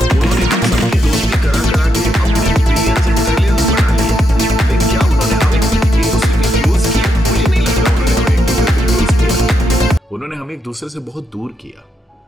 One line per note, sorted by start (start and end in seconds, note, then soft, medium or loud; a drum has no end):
0.00 0.07 A#1 medium
0.00 0.93 A#3 medium
0.00 0.93 F4 medium
0.00 0.07 C5 loud
0.00 0.92 F5 medium
0.00 0.93 A#5 medium
0.00 closed hi-hat medium
0.11 0.20 A3 medium
0.11 kick loud
0.11 snare medium
0.11 closed hi-hat medium
0.11 swell medium
0.21 0.28 A#2 medium
0.21 0.25 A#3 medium
0.21 snare medium
0.21 closed hi-hat medium
0.31 0.38 A#1 medium
0.31 0.35 A#3 medium
0.31 open hi-hat loud
0.38 0.48 A#1 medium
0.38 0.45 A#4 loud
0.38 snare medium
0.38 closed hi-hat medium
0.52 0.58 A#3 loud
0.52 snare medium
0.52 clap loud
0.52 closed hi-hat medium
0.62 0.68 A#2 medium
0.62 0.68 A#3 medium
0.62 snare medium
0.62 closed hi-hat medium
0.72 0.79 A#1 loud
0.72 0.76 A#3 medium
0.72 open hi-hat loud
0.79 0.89 A#2 medium
0.79 snare loud
0.79 closed hi-hat medium
0.92 9.97 A3 medium
0.92 1.01 A3 medium
0.92 7.46 A3 medium
0.92 9.97 A4 medium
0.92 kick loud
0.92 closed hi-hat medium
0.92 crash medium
0.92 tambourine soft
1.01 1.09 A1 medium
1.01 1.09 C#4 medium
1.01 7.46 E4 medium
1.01 closed hi-hat medium
1.01 tambourine soft
1.13 1.19 A1 loud
1.13 1.19 A3 loud
1.13 open hi-hat loud
1.13 tambourine medium
1.20 1.30 A1 medium
1.20 1.32 A3 medium
1.20 7.46 E5 medium
1.20 closed hi-hat medium
1.20 tambourine soft
1.28 7.46 A5 medium
1.33 kick loud
1.33 clap loud
1.33 closed hi-hat medium
1.33 tambourine medium
1.43 1.50 A1 medium
1.43 closed hi-hat medium
1.43 tambourine soft
1.54 1.60 A1 loud
1.54 1.63 A#3 medium
1.54 open hi-hat loud
1.54 tambourine medium
1.64 1.70 A1 medium
1.64 1.70 A3 loud
1.64 closed hi-hat medium
1.64 tambourine soft
1.74 1.78 A#3 loud
1.74 kick loud
1.74 closed hi-hat medium
1.74 tambourine medium
1.84 1.91 A1 medium
1.84 1.93 A4 medium
1.84 closed hi-hat soft
1.84 tambourine soft
1.95 2.01 A1 loud
1.95 2.00 A#3 medium
1.95 open hi-hat loud
1.95 tambourine medium
2.05 2.11 A1 medium
2.05 2.14 A3 medium
2.05 closed hi-hat medium
2.05 tambourine soft
2.15 2.21 A#3 medium
2.15 kick loud
2.15 clap loud
2.15 closed hi-hat medium
2.15 tambourine medium
2.25 2.32 A1 medium
2.25 2.31 G#3 loud
2.25 closed hi-hat medium
2.25 tambourine soft
2.35 2.42 A1 medium
2.35 2.44 A#3 medium
2.35 open hi-hat loud
2.35 tambourine medium
2.45 2.52 E1 medium
2.45 2.49 A3 loud
2.45 closed hi-hat medium
2.45 tambourine soft
2.56 2.65 A3 loud
2.56 kick loud
2.56 closed hi-hat medium
2.56 tambourine medium
2.66 2.73 A1 medium
2.66 2.72 E4 loud
2.66 closed hi-hat medium
2.66 tambourine soft
2.76 2.83 A1 loud
2.76 open hi-hat loud
2.76 tambourine medium
2.86 2.93 A1 medium
2.86 closed hi-hat medium
2.86 tambourine soft
2.97 3.02 A#3 medium
2.97 kick loud
2.97 clap loud
2.97 closed hi-hat medium
2.97 tambourine medium
3.06 3.13 A1 medium
3.06 3.13 A3 medium
3.06 closed hi-hat medium
3.06 tambourine soft
3.16 3.24 A1 loud
3.16 3.26 A#3 medium
3.16 open hi-hat loud
3.16 tambourine medium
3.26 3.34 A1 medium
3.26 3.33 A#4 loud
3.26 closed hi-hat medium
3.26 tambourine soft
3.37 3.46 G#3 medium
3.37 kick loud
3.37 closed hi-hat medium
3.37 tambourine medium
3.48 3.54 A#1 medium
3.48 3.51 A3 medium
3.48 closed hi-hat soft
3.48 tambourine soft
3.58 3.64 C#2 medium
3.58 3.67 A#3 medium
3.58 open hi-hat loud
3.58 tambourine medium
3.68 3.75 C#2 loud
3.68 3.77 A3 loud
3.68 closed hi-hat medium
3.68 tambourine soft
3.78 3.84 A#3 loud
3.78 kick loud
3.78 clap loud
3.78 closed hi-hat medium
3.78 tambourine soft
3.88 3.95 A1 medium
3.88 3.94 A3 medium
3.88 closed hi-hat medium
3.88 tambourine soft
3.98 4.05 A1 loud
3.98 4.07 A#3 medium
3.98 open hi-hat loud
3.98 tambourine medium
4.09 4.15 A1 medium
4.09 closed hi-hat medium
4.09 tambourine soft
4.19 4.28 A3 medium
4.19 kick loud
4.19 closed hi-hat medium
4.19 tambourine medium
4.29 4.36 A1 medium
4.29 4.35 C#4 medium
4.29 closed hi-hat soft
4.29 tambourine soft
4.39 4.46 A1 loud
4.39 4.45 A3 loud
4.39 open hi-hat loud
4.39 tambourine loud
4.50 4.56 A1 medium
4.50 4.58 A3 medium
4.50 closed hi-hat medium
4.50 tambourine soft
4.60 4.66 A#3 medium
4.60 kick loud
4.60 clap loud
4.60 closed hi-hat medium
4.60 tambourine soft
4.70 4.77 A1 medium
4.70 closed hi-hat soft
4.70 tambourine soft
4.80 4.87 A1 loud
4.80 4.89 A#3 medium
4.80 open hi-hat loud
4.80 tambourine medium
4.90 4.97 A1 medium
4.90 4.96 A3 loud
4.90 closed hi-hat medium
4.90 tambourine soft
5.01 5.04 A#3 loud
5.01 kick loud
5.01 closed hi-hat medium
5.01 tambourine medium
5.11 5.17 A1 medium
5.11 5.20 A4 medium
5.11 closed hi-hat soft
5.11 tambourine soft
5.21 5.28 A1 loud
5.21 5.27 A#3 medium
5.21 open hi-hat loud
5.21 tambourine loud
5.31 5.38 A1 loud
5.31 5.40 A3 medium
5.31 closed hi-hat soft
5.31 tambourine soft
5.41 5.47 A#3 medium
5.41 kick loud
5.41 clap loud
5.41 closed hi-hat medium
5.41 tambourine soft
5.52 5.58 A1 medium
5.52 5.58 G#3 loud
5.52 closed hi-hat medium
5.52 tambourine soft
5.62 5.68 A1 loud
5.62 5.71 A#3 medium
5.62 open hi-hat loud
5.62 tambourine loud
5.72 5.79 E1 medium
5.72 5.76 A3 loud
5.72 closed hi-hat medium
5.72 tambourine soft
5.82 5.91 A3 loud
5.82 kick loud
5.82 closed hi-hat medium
5.82 tambourine soft
5.92 5.99 A1 medium
5.92 5.98 E4 loud
5.92 closed hi-hat soft
5.92 tambourine soft
6.03 6.09 A1 loud
6.03 open hi-hat loud
6.03 tambourine medium
6.13 6.19 A1 medium
6.13 closed hi-hat medium
6.13 tambourine soft
6.23 6.29 A#3 medium
6.23 kick loud
6.23 clap loud
6.23 closed hi-hat medium
6.23 tambourine medium
6.33 6.40 A1 medium
6.33 6.39 A3 medium
6.33 closed hi-hat soft
6.33 tambourine soft
6.43 6.50 A1 medium
6.43 6.52 A#3 medium
6.43 open hi-hat loud
6.43 tambourine loud
6.54 6.60 A1 medium
6.54 6.60 A#4 loud
6.54 closed hi-hat soft
6.54 tambourine soft
6.64 6.73 G#3 medium
6.64 kick loud
6.64 closed hi-hat medium
6.64 tambourine medium
6.74 6.81 A#1 medium
6.74 6.78 A3 medium
6.74 closed hi-hat soft
6.74 tambourine soft
6.84 6.91 A1 loud
6.84 6.93 A#3 medium
6.84 open hi-hat loud
6.84 tambourine loud
6.95 7.01 A1 loud
6.95 7.03 A3 loud
6.95 closed hi-hat medium
6.95 tambourine soft
7.04 7.11 A#3 loud
7.04 kick loud
7.04 clap loud
7.04 closed hi-hat medium
7.04 tambourine medium
7.15 7.21 A1 medium
7.15 7.21 A3 medium
7.15 closed hi-hat medium
7.15 tambourine soft
7.25 7.32 A1 loud
7.25 7.34 A#3 medium
7.25 open hi-hat loud
7.25 tambourine medium
7.35 7.42 A1 medium
7.35 closed hi-hat medium
7.35 tambourine soft
7.45 7.54 A#3 medium
7.45 kick loud
7.45 closed hi-hat medium
7.45 tambourine medium
7.56 7.62 A#1 medium
7.56 7.62 D4 medium
7.56 closed hi-hat soft
7.56 tambourine soft
7.66 7.73 A#1 loud
7.66 7.72 A#3 loud
7.66 9.97 F4 medium
7.66 open hi-hat loud
7.66 tambourine medium
7.75 7.83 A#1 loud
7.75 7.85 A#3 medium
7.75 9.97 F5 medium
7.75 closed hi-hat medium
7.75 tambourine soft
7.86 7.92 C4 medium
7.86 kick loud
7.86 clap loud
7.86 closed hi-hat medium
7.86 tambourine soft
7.96 8.03 A#1 medium
7.96 8.05 C4 medium
7.96 closed hi-hat soft
7.96 tambourine soft
8.07 8.13 A#1 loud
8.07 8.16 C4 medium
8.07 open hi-hat loud
8.07 tambourine medium
8.17 8.24 A#1 medium
8.17 8.23 A#3 loud
8.17 closed hi-hat medium
8.17 tambourine soft
8.27 8.31 C4 loud
8.27 kick loud
8.27 closed hi-hat medium
8.27 tambourine medium
8.37 8.44 A#1 medium
8.37 8.46 A#4 medium
8.37 closed hi-hat medium
8.37 tambourine soft
8.48 8.54 A#1 loud
8.48 8.53 C4 medium
8.48 open hi-hat loud
8.48 tambourine medium
8.58 8.64 A#1 medium
8.58 8.67 A#3 medium
8.58 closed hi-hat medium
8.58 tambourine soft
8.68 8.74 C4 medium
8.68 kick loud
8.68 clap loud
8.68 closed hi-hat medium
8.68 tambourine medium
8.78 8.85 A#1 medium
8.78 8.84 A3 loud
8.78 closed hi-hat medium
8.78 tambourine soft
8.88 8.95 A#1 loud
8.88 open hi-hat loud
8.88 tambourine medium
8.99 9.05 F1 medium
8.99 9.02 A#3 loud
8.99 closed hi-hat medium
8.99 tambourine soft
9.09 9.18 A#3 medium
9.09 kick loud
9.09 closed hi-hat medium
9.09 tambourine soft
9.19 9.26 A#1 medium
9.19 9.25 F4 loud
9.19 closed hi-hat soft
9.19 tambourine soft
9.29 9.36 A#1 loud
9.29 open hi-hat loud
9.29 tambourine medium
9.39 9.46 A#1 medium
9.39 closed hi-hat medium
9.39 tambourine soft
9.50 9.56 C4 medium
9.50 kick loud
9.50 clap loud
9.50 closed hi-hat medium
9.60 9.66 A#1 medium
9.60 9.66 A#3 medium
9.60 closed hi-hat medium
9.60 tambourine soft
9.70 9.77 A#1 medium
9.70 9.79 C4 medium
9.70 open hi-hat loud
9.70 tambourine medium
9.80 9.87 A#1 medium
9.80 9.86 C5 loud
9.80 closed hi-hat soft
9.80 tambourine soft
9.90 9.97 A3 medium
9.90 kick loud
9.90 closed hi-hat medium
9.90 tambourine soft